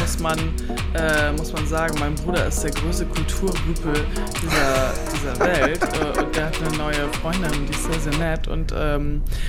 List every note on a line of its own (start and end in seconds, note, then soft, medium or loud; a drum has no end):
0.00 0.27 G#1 loud
0.00 0.27 G#3 medium
0.00 0.27 B3 medium
0.00 0.27 F#4 medium
0.00 0.27 A#4 medium
0.00 0.27 D#5 medium
0.18 closed hi-hat medium
0.29 0.67 G#1 medium
0.29 0.67 G#3 medium
0.29 0.67 B3 medium
0.29 0.67 F#4 medium
0.29 0.67 A#4 medium
0.29 0.67 D#5 medium
0.29 closed hi-hat medium
0.34 closed hi-hat medium
0.38 kick medium
0.38 clap soft
0.38 closed hi-hat medium
0.58 closed hi-hat medium
0.69 0.96 G#1 loud
0.69 0.96 G#3 medium
0.69 0.96 B3 medium
0.69 0.96 F#4 medium
0.69 0.96 A#4 medium
0.69 0.96 F#5 medium
0.78 kick loud
0.78 clap soft
0.78 closed hi-hat medium
0.98 1.27 G#1 medium
0.98 1.10 G#3 medium
0.98 1.10 B3 medium
0.98 1.10 F#4 medium
0.98 1.10 A#4 medium
0.98 1.10 D#5 medium
0.98 closed hi-hat medium
1.09 closed hi-hat soft
1.13 closed hi-hat medium
1.18 kick medium
1.18 clap medium
1.18 closed hi-hat medium
1.29 1.56 G#1 medium
1.29 1.55 G#3 medium
1.29 1.55 B3 medium
1.29 1.55 F#4 medium
1.29 1.55 A#4 medium
1.29 1.55 D#5 medium
1.38 closed hi-hat medium
1.57 1.86 G#1 loud
1.57 1.86 G#3 medium
1.57 1.86 B3 medium
1.57 1.86 F#4 medium
1.57 1.86 A#4 medium
1.57 1.86 D#5 medium
1.57 kick medium
1.57 clap soft
1.57 closed hi-hat medium
1.77 closed hi-hat medium
1.88 2.26 G#1 loud
1.88 2.26 G#3 medium
1.88 2.26 B3 medium
1.88 2.26 F#4 medium
1.88 2.26 A#4 medium
1.88 2.26 D#5 medium
1.88 closed hi-hat soft
1.93 closed hi-hat medium
1.97 kick medium
1.97 clap soft
1.97 closed hi-hat medium
2.17 closed hi-hat medium
2.28 2.55 G#1 medium
2.28 2.55 G#3 medium
2.28 2.55 B3 medium
2.28 2.55 F#4 medium
2.28 2.55 A#4 medium
2.28 2.55 F#5 medium
2.37 kick loud
2.37 clap soft
2.37 closed hi-hat medium
2.57 2.86 G#2 medium
2.57 2.69 G#3 medium
2.57 2.69 B3 medium
2.57 2.69 F#4 medium
2.57 2.69 A#4 medium
2.57 2.69 D#5 medium
2.57 closed hi-hat medium
2.68 closed hi-hat soft
2.72 closed hi-hat medium
2.77 kick medium
2.77 clap medium
2.77 closed hi-hat medium
2.88 3.15 F#1 medium
2.88 3.14 G#3 medium
2.88 3.15 E4 medium
2.88 3.14 F#4 medium
2.88 3.14 A#4 medium
2.88 3.14 D#5 medium
2.97 closed hi-hat medium
3.17 3.45 F#1 medium
3.17 3.45 G#3 medium
3.17 3.45 E4 medium
3.17 3.45 F#4 medium
3.17 3.45 A#4 medium
3.17 3.45 D#5 medium
3.17 kick medium
3.17 clap medium
3.17 closed hi-hat medium
3.37 closed hi-hat medium
3.47 3.85 F#1 medium
3.47 3.85 G#3 medium
3.47 3.85 E4 medium
3.47 3.85 F#4 medium
3.47 3.85 A#4 medium
3.47 3.85 D#5 medium
3.47 closed hi-hat soft
3.52 closed hi-hat medium
3.56 kick medium
3.56 clap medium
3.56 closed hi-hat medium
3.76 closed hi-hat medium
3.87 4.14 F#1 medium
3.87 4.14 G#3 medium
3.87 4.14 E4 medium
3.87 4.14 F#4 medium
3.87 4.14 A#4 medium
3.87 4.14 E5 medium
3.96 kick loud
3.96 clap medium
3.96 closed hi-hat medium
4.16 4.45 F#1 loud
4.16 4.28 G#3 medium
4.16 4.28 E4 medium
4.16 4.28 F#4 medium
4.16 4.28 A#4 medium
4.16 4.28 D#5 medium
4.16 closed hi-hat medium
4.27 closed hi-hat soft
4.31 closed hi-hat medium
4.36 kick medium
4.36 clap medium
4.36 closed hi-hat medium
4.47 4.74 F#1 medium
4.47 4.73 G#3 medium
4.47 4.73 E4 medium
4.47 4.73 F#4 medium
4.47 4.73 A#4 medium
4.47 4.73 D#5 loud
4.56 closed hi-hat medium
4.76 5.04 F#1 medium
4.76 5.04 G#3 medium
4.76 5.04 E4 medium
4.76 5.04 F#4 medium
4.76 5.04 A#4 medium
4.76 5.04 D#5 medium
4.76 kick loud
4.76 clap medium
4.76 closed hi-hat medium
4.95 closed hi-hat medium
5.06 5.44 F#1 loud
5.06 5.44 G#3 medium
5.06 5.44 E4 medium
5.06 5.44 F#4 medium
5.06 5.44 A#4 medium
5.06 5.44 D#5 medium
5.06 closed hi-hat soft
5.11 closed hi-hat medium
5.15 kick medium
5.15 clap medium
5.15 closed hi-hat medium
5.35 closed hi-hat medium
5.46 5.84 F#1 medium
5.46 5.73 G#3 medium
5.46 5.73 E4 medium
5.46 5.73 F#4 medium
5.46 5.73 A#4 medium
5.46 5.73 E5 medium
5.55 kick loud
5.55 clap medium
5.55 closed hi-hat medium
5.75 closed hi-hat medium
5.86 6.13 F#2 loud
5.86 6.12 G#3 medium
5.86 6.12 E4 medium
5.86 6.12 F#4 medium
5.86 6.12 A#4 medium
5.86 6.12 F#5 medium
5.86 closed hi-hat soft
5.90 closed hi-hat medium
5.95 kick medium
5.95 clap medium
5.95 closed hi-hat medium
6.14 6.33 B1 loud
6.14 6.32 B3 loud
6.14 6.32 D#4 medium
6.14 6.32 F#4 medium
6.14 6.32 A#4 medium
6.14 6.32 C#5 loud
6.14 closed hi-hat medium
6.34 6.63 B3 medium
6.34 6.63 D#4 medium
6.34 6.63 F#4 medium
6.34 6.63 A#4 medium
6.34 6.63 C#5 medium
6.34 kick medium
6.34 clap medium
6.34 closed hi-hat medium
6.54 clap medium
6.54 closed hi-hat medium
6.65 7.03 B1 loud
6.65 7.02 B3 medium
6.65 7.02 D#4 medium
6.65 7.02 F#4 medium
6.65 7.02 A#4 medium
6.65 7.02 C#5 medium
6.65 closed hi-hat soft
6.70 closed hi-hat medium
6.74 kick medium
6.74 clap medium
6.74 closed hi-hat medium
6.94 clap medium
6.94 closed hi-hat medium
7.05 7.12 B1 loud
7.05 7.13 B3 medium
7.05 7.13 D#4 medium
7.05 7.13 F#4 medium
7.05 7.13 A#4 medium
7.05 7.13 D#5 medium
7.14 7.43 B1 medium
7.14 7.42 B3 medium
7.14 7.42 D#4 medium
7.14 7.42 C#5 medium
7.14 kick loud
7.14 clap medium
7.14 closed hi-hat medium
7.34 clap medium
7.34 closed hi-hat medium
7.45 7.82 B1 loud
7.45 7.82 B3 medium
7.45 7.82 D#4 medium
7.45 7.82 F#4 medium
7.45 7.82 A#4 medium
7.45 7.82 C#5 medium
7.45 closed hi-hat soft
7.49 closed hi-hat medium
7.54 kick medium
7.54 clap medium
7.54 closed hi-hat medium
7.73 clap medium
7.73 closed hi-hat medium
7.84 7.92 B1 loud
7.84 7.92 B3 medium
7.84 7.92 D#4 medium
7.84 7.92 F#4 medium
7.84 7.92 A#4 medium
7.84 7.92 D#5 medium
7.93 8.22 B1 loud
7.93 8.22 B3 medium
7.93 8.22 D#4 medium
7.93 8.22 F#4 medium
7.93 8.22 A#4 medium
7.93 8.22 C#5 medium
7.93 kick loud
7.93 clap medium
7.93 closed hi-hat medium
8.13 clap medium
8.13 closed hi-hat medium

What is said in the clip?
muss man, äh, muss man sagen, mein Bruder ist der größte Kulturrüpel dieser, dieser Welt äh, und der hat eine neue Freundin und die ist sehr, sehr nett und ähm,